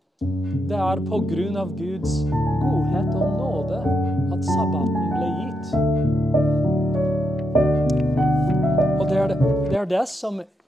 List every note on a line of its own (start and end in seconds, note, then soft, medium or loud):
0.21 1.99 F#2 soft
0.53 1.70 C#3 soft
0.84 1.99 F#3 soft
1.15 2.00 A3 soft
2.03 3.81 D2 soft
2.32 3.50 A2 soft
2.32 2.46 A5 soft
2.47 2.60 G#5 soft
2.61 3.81 D3 soft
2.61 3.04 F#5 soft
2.91 3.82 F#3 soft
3.07 3.21 E5 soft
3.21 3.86 D5 soft
3.53 3.83 C#5 soft
3.84 5.69 F#2 soft
3.84 4.76 A4 soft
3.84 4.44 F#5 medium
4.17 5.39 C#3 soft
4.48 5.69 F#3 soft
4.48 4.97 A5 medium
4.80 5.70 A3 soft
4.95 5.11 G#5 medium
5.11 5.75 F#5 medium
5.73 7.51 D2 soft
5.73 6.61 A4 soft
5.73 6.30 E5 medium
6.04 7.21 A2 soft
6.34 7.52 D3 soft
6.34 6.97 D5 medium
6.64 7.52 F#3 soft
6.95 7.57 C#5 medium
7.55 9.37 D2 soft
7.55 8.45 F#4 soft
7.55 8.19 D5 medium
7.85 9.06 B2 soft
8.17 9.37 D3 soft
8.17 8.65 F#5 medium
8.47 9.38 F#3 soft
8.63 8.78 E5 medium
8.78 9.43 D5 medium
9.40 9.76 C#2 soft
9.40 9.76 A4 soft
9.40 9.76 C#5 medium
9.72 9.76 A2 soft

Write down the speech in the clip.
Det er på grunn av Guds godhet og nåde at sabbaten ble gitt. Og det er det, er det som